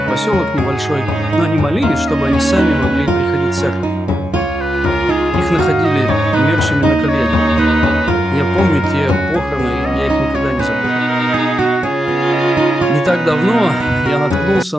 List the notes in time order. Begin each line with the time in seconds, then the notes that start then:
Already playing: C#3 G#3 B4
0.08 D#4 A#4, frame drum
0.32 C#4, frame drum
0.58 G#2 D#4 F#4 G#4, frame drum
1.08 C#4, frame drum
1.33 D#4, frame drum
1.58 C#4, frame drum
1.82 D#2 C#4 D#4 F5, frame drum
2.08 D#5
2.33 C#4 C#5, frame drum
2.57 D#4 B4, frame drum
2.83 C#4, frame drum
3.07 F#2 F4 A#4, frame drum
3.58 C#4
3.83 D#4
4.08 C#4, frame drum
4.33 C#2 F4 C#5, frame drum
4.61 B4
4.84 C#4 A#4, frame drum
5.09 D#4 G#4
5.34 C#4, frame drum
5.58 G#2 D#4 F#4 F5, frame drum
5.85 D#5
6.08 C#4 C#5, frame drum
6.33 D#4 B4
6.58 C#4, frame drum
6.83 D#2 D#4 D#5, frame drum
7.09 C#5
7.33 C#4, frame drum
7.58 D#4 B4, frame drum
7.83 C#4, frame drum
8.08 F#2 F4 A#4, frame drum
8.58 C#4, frame drum
8.84 D#4
9.09 C#4 F#4, frame drum
9.34 C#2 C#4 G#4
9.59 B3
9.86 D#5
10.10 D#4
10.35 F4 C#5
10.59 B2 C#4 D#4 B4
10.84 B3
11.09 A#4
11.34 D#4 G#4
11.59 F#4
11.83 C#3 C#4 F4 G#4
12.08 B3
12.33 D#5
12.57 D#4
12.81 F4 C#5
13.06 B2 C#4 D#4 B4
13.31 B3
13.56 A#4
13.80 D#4 B4
14.06 F#4 A#4
14.30 C#3 C#4 G#4 B4, frame drum
14.55 B3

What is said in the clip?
поселок небольшой, но они молились, чтобы они сами могли приходить в церковь. Их находили умершими на коленях. Я помню те похороны, я их никогда не забуду. Не так давно я наткнулся